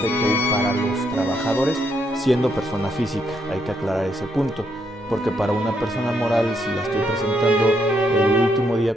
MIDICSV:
0, 0, Header, 1, 5, 480
1, 0, Start_track
1, 0, Key_signature, 5, "minor"
1, 0, Tempo, 706714
1, 35, Time_signature, 6, 3, 24, 8
1, 515, Tempo, 756620
1, 995, Tempo, 795756
1, 2915, Tempo, 705053
1, 5772, End_track
2, 0, Start_track
2, 0, Title_t, "Violin"
2, 0, Program_c, 0, 40
2, 38, Note_on_c, 0, 85, 127
2, 520, Note_on_c, 0, 83, 87
2, 529, Note_off_c, 0, 85, 0
2, 752, Note_on_c, 0, 82, 95
2, 762, Note_off_c, 0, 83, 0
2, 1235, Note_on_c, 0, 80, 79
2, 1244, Note_off_c, 0, 82, 0
2, 1477, Note_off_c, 0, 80, 0
2, 1493, Note_on_c, 0, 79, 84
2, 2198, Note_off_c, 0, 79, 0
2, 2926, Note_on_c, 0, 83, 58
2, 4344, Note_off_c, 0, 83, 0
2, 4377, Note_on_c, 0, 82, 70
2, 5089, Note_on_c, 0, 79, 67
2, 5099, Note_off_c, 0, 82, 0
2, 5772, Note_off_c, 0, 79, 0
2, 5772, End_track
3, 0, Start_track
3, 0, Title_t, "Violin"
3, 0, Program_c, 1, 40
3, 40, Note_on_c, 1, 68, 67
3, 168, Note_on_c, 1, 71, 59
3, 178, Note_off_c, 1, 68, 0
3, 280, Note_on_c, 1, 68, 60
3, 290, Note_off_c, 1, 71, 0
3, 404, Note_on_c, 1, 71, 53
3, 415, Note_off_c, 1, 68, 0
3, 520, Note_off_c, 1, 71, 0
3, 534, Note_on_c, 1, 68, 58
3, 638, Note_on_c, 1, 71, 54
3, 647, Note_off_c, 1, 68, 0
3, 753, Note_off_c, 1, 71, 0
3, 762, Note_on_c, 1, 73, 60
3, 887, Note_on_c, 1, 76, 57
3, 896, Note_off_c, 1, 73, 0
3, 1003, Note_on_c, 1, 73, 51
3, 1012, Note_off_c, 1, 76, 0
3, 1135, Note_on_c, 1, 76, 48
3, 1144, Note_off_c, 1, 73, 0
3, 1243, Note_off_c, 1, 76, 0
3, 1246, Note_on_c, 1, 73, 56
3, 1368, Note_on_c, 1, 76, 46
3, 1377, Note_off_c, 1, 73, 0
3, 1482, Note_off_c, 1, 76, 0
3, 1494, Note_on_c, 1, 70, 51
3, 1609, Note_on_c, 1, 67, 46
3, 1618, Note_off_c, 1, 70, 0
3, 1728, Note_on_c, 1, 70, 44
3, 1737, Note_off_c, 1, 67, 0
3, 1841, Note_on_c, 1, 67, 41
3, 1850, Note_off_c, 1, 70, 0
3, 1962, Note_off_c, 1, 67, 0
3, 1969, Note_on_c, 1, 70, 45
3, 2085, Note_on_c, 1, 67, 45
3, 2094, Note_off_c, 1, 70, 0
3, 2210, Note_on_c, 1, 70, 48
3, 2219, Note_off_c, 1, 67, 0
3, 2322, Note_on_c, 1, 67, 43
3, 2331, Note_off_c, 1, 70, 0
3, 2444, Note_off_c, 1, 67, 0
3, 2447, Note_on_c, 1, 70, 44
3, 2563, Note_on_c, 1, 67, 44
3, 2572, Note_off_c, 1, 70, 0
3, 2695, Note_on_c, 1, 70, 47
3, 2704, Note_off_c, 1, 67, 0
3, 2799, Note_on_c, 1, 67, 40
3, 2808, Note_off_c, 1, 70, 0
3, 2910, Note_off_c, 1, 67, 0
3, 2914, Note_on_c, 1, 71, 44
3, 3643, Note_on_c, 1, 75, 52
3, 3653, Note_off_c, 1, 71, 0
3, 4369, Note_on_c, 1, 73, 59
3, 4379, Note_off_c, 1, 75, 0
3, 5772, Note_off_c, 1, 73, 0
3, 5772, End_track
4, 0, Start_track
4, 0, Title_t, "Viola"
4, 0, Program_c, 2, 41
4, 34, Note_on_c, 2, 59, 79
4, 158, Note_on_c, 2, 63, 69
4, 168, Note_off_c, 2, 59, 0
4, 278, Note_on_c, 2, 59, 70
4, 288, Note_off_c, 2, 63, 0
4, 389, Note_on_c, 2, 63, 58
4, 400, Note_off_c, 2, 59, 0
4, 507, Note_off_c, 2, 63, 0
4, 511, Note_on_c, 2, 59, 56
4, 631, Note_on_c, 2, 63, 54
4, 641, Note_off_c, 2, 59, 0
4, 743, Note_off_c, 2, 63, 0
4, 747, Note_on_c, 2, 61, 64
4, 869, Note_on_c, 2, 64, 54
4, 879, Note_off_c, 2, 61, 0
4, 990, Note_on_c, 2, 61, 49
4, 999, Note_off_c, 2, 64, 0
4, 1111, Note_on_c, 2, 64, 43
4, 1120, Note_off_c, 2, 61, 0
4, 1227, Note_off_c, 2, 64, 0
4, 1230, Note_on_c, 2, 61, 50
4, 1351, Note_on_c, 2, 64, 43
4, 1360, Note_off_c, 2, 61, 0
4, 1465, Note_off_c, 2, 64, 0
4, 1469, Note_on_c, 2, 67, 53
4, 1587, Note_on_c, 2, 63, 47
4, 1596, Note_off_c, 2, 67, 0
4, 1710, Note_on_c, 2, 67, 51
4, 1719, Note_off_c, 2, 63, 0
4, 1827, Note_on_c, 2, 63, 43
4, 1836, Note_off_c, 2, 67, 0
4, 1955, Note_off_c, 2, 63, 0
4, 1961, Note_on_c, 2, 67, 41
4, 2076, Note_on_c, 2, 63, 39
4, 2085, Note_off_c, 2, 67, 0
4, 2202, Note_on_c, 2, 67, 44
4, 2211, Note_off_c, 2, 63, 0
4, 2314, Note_on_c, 2, 63, 45
4, 2323, Note_off_c, 2, 67, 0
4, 2435, Note_off_c, 2, 63, 0
4, 2438, Note_on_c, 2, 67, 40
4, 2562, Note_on_c, 2, 63, 38
4, 2571, Note_off_c, 2, 67, 0
4, 2683, Note_on_c, 2, 67, 40
4, 2692, Note_off_c, 2, 63, 0
4, 2806, Note_on_c, 2, 63, 43
4, 2815, Note_off_c, 2, 67, 0
4, 2917, Note_off_c, 2, 63, 0
4, 3157, Note_on_c, 2, 59, 70
4, 3401, Note_on_c, 2, 64, 72
4, 3411, Note_off_c, 2, 59, 0
4, 3643, Note_on_c, 2, 63, 66
4, 3654, Note_off_c, 2, 64, 0
4, 4125, Note_on_c, 2, 66, 73
4, 4135, Note_off_c, 2, 63, 0
4, 4370, Note_on_c, 2, 67, 81
4, 4380, Note_off_c, 2, 66, 0
4, 4502, Note_on_c, 2, 70, 91
4, 4512, Note_off_c, 2, 67, 0
4, 4605, Note_on_c, 2, 68, 108
4, 4615, Note_off_c, 2, 70, 0
4, 5090, Note_on_c, 2, 67, 96
4, 5101, Note_off_c, 2, 68, 0
4, 5772, Note_off_c, 2, 67, 0
4, 5772, End_track
5, 0, Start_track
5, 0, Title_t, "Cello"
5, 0, Program_c, 3, 42
5, 48, Note_on_c, 3, 47, 89
5, 742, Note_off_c, 3, 47, 0
5, 755, Note_on_c, 3, 49, 68
5, 1465, Note_off_c, 3, 49, 0
5, 1483, Note_on_c, 3, 51, 63
5, 2769, Note_off_c, 3, 51, 0
5, 2924, Note_on_c, 3, 44, 59
5, 4343, Note_off_c, 3, 44, 0
5, 4375, Note_on_c, 3, 46, 71
5, 5772, Note_off_c, 3, 46, 0
5, 5772, End_track
0, 0, End_of_file